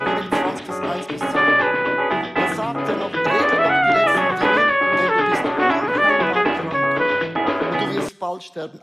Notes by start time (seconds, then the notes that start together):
0.06 B1 F#3 C#4 D4 G#4, kick, closed hi-hat, shekere
0.19 muted clean electric guitar stroke, kick, shekere
0.32 B2 F#3 C#4 D4 G#4, snare, closed hi-hat, high conga, shekere
0.44 D3, muted clean electric guitar stroke, snare, closed hi-hat, high conga, shekere
0.56 muted clean electric guitar stroke, kick, closed hi-hat, shekere
0.68 F#2 C#4 D4 F#4 G#4, muted clean electric guitar stroke
0.83 C#3, open hi-hat, high conga, low conga, shekere
0.95 muted clean electric guitar stroke, closed hi-hat, shekere
1.08 B1 D3, closed hi-hat, high conga, shekere
1.21 F#3 C#4 G#4, high conga, low conga
1.32 B1 C#4 D4 F#4 G#4 D5, muted clean electric guitar stroke, snare, closed hi-hat, shekere
1.48 B1 D3, snare, shekere
1.59 F#3 D4 G#4 B4, muted clean electric guitar stroke, closed hi-hat, shekere
1.72 muted clean electric guitar stroke, snare, high conga
1.84 C#3, muted clean electric guitar stroke, kick, snare, closed hi-hat, high conga, low conga, shekere
1.97 C#4 D4 F#4 G#4, muted fingered electric bass stroke
2.10 C#2 F#3 B3 E4 G#4, kick, snare, closed hi-hat, shekere
2.23 muted clean electric guitar stroke, muted fingered electric bass stroke, kick, shekere
2.36 F#2 B3 E4 G#4, snare, closed hi-hat, high conga, shekere
2.49 E3, muted clean electric guitar stroke, high conga, shekere
2.62 C#3, muted clean electric guitar stroke, kick, closed hi-hat, shekere
2.75 B3 C#4 E4 G#4, muted clean electric guitar stroke, snare
2.88 D3, kick, snare, open hi-hat, high conga, low conga, shekere
3.00 G#1, muted clean electric guitar stroke, shekere
3.13 E3 B4, closed hi-hat, high conga, shekere
3.26 B3 E4 G#4, high conga
3.30 C#5
3.38 B3 C#4 E4 G#4, muted clean electric guitar stroke, snare, closed hi-hat, shekere
3.42 D5
3.52 E3, muted fingered electric bass stroke, snare, closed hi-hat, shekere
3.59 E5
3.64 C#3 B3 E4 G#4, closed hi-hat, shekere
3.70 F#5
3.78 muted clean electric guitar stroke, high conga
3.83 F5
3.90 C#2 D3, muted clean electric guitar stroke, kick, closed hi-hat, low conga, shekere
3.94 E5
4.03 B3 C#4 E4 G#4, closed hi-hat
4.07 D5
4.15 B1 F#3 C#4 D4 G#4, kick, closed hi-hat, shekere
4.19 C#5
4.29 F#4, muted clean electric guitar stroke, kick, shekere
4.40 B2 F#3 C#4 D4 G#4 B4, snare, closed hi-hat, high conga, shekere
4.54 D3 D5, muted clean electric guitar stroke, snare, closed hi-hat, high conga, shekere
4.67 C#5, muted clean electric guitar stroke, kick, closed hi-hat, shekere
4.81 F#2 C#4 D4 F#4 G#4, muted clean electric guitar stroke, snare
4.92 C#3, open hi-hat, high conga, low conga, shekere
5.06 A4, muted clean electric guitar stroke, closed hi-hat, shekere
5.18 B1 D3 G#4, closed hi-hat, high conga, shekere
5.32 F#3 B3 C#4 D4 G#4, snare, high conga, low conga
5.43 B1 C#4 D4 F#4 G#4, muted clean electric guitar stroke, snare, closed hi-hat, shekere
5.57 B1 D3 F#4, snare, shekere
5.68 F#3 C#4 D4 E4 G#4, closed hi-hat, shekere
5.81 G#4, muted clean electric guitar stroke, snare, high conga
5.88 B4
5.93 D3, muted clean electric guitar stroke, kick, closed hi-hat, low conga, shekere
5.98 D5
6.06 C#4 D4 F#4 G#4 C#5, snare
6.10 muted fingered electric bass stroke
6.19 C#2 F#3 B3 E4 G#4, kick, snare, closed hi-hat, shekere
6.23 B4
6.32 G#4, muted clean electric guitar stroke, muted fingered electric bass stroke, kick, shekere
6.45 B3 E4 G#4, snare, closed hi-hat, high conga, shekere
6.49 F#2
6.58 E3, muted clean electric guitar stroke, snare, high conga, shekere
6.70 C#3 C#5, muted clean electric guitar stroke, kick, closed hi-hat, shekere
6.82 B3 C#4 E4 G#4, muted clean electric guitar stroke
6.96 D3 B4, kick, open hi-hat, high conga, low conga, shekere
7.08 G#1, muted clean electric guitar stroke, snare, shekere
7.21 E3, closed hi-hat, high conga, shekere
7.35 B3 E4 G#4, high conga
7.44 B3 C#4 E4 G#4, snare, closed hi-hat, shekere
7.49 muted clean electric guitar stroke
7.60 E3, muted fingered electric bass stroke, snare, closed hi-hat, shekere
7.72 C#3 B3 E4 G#4, closed hi-hat, shekere
7.87 muted clean electric guitar stroke, high conga
7.97 C#2 D3, muted clean electric guitar stroke, kick, snare, closed hi-hat, low conga, shekere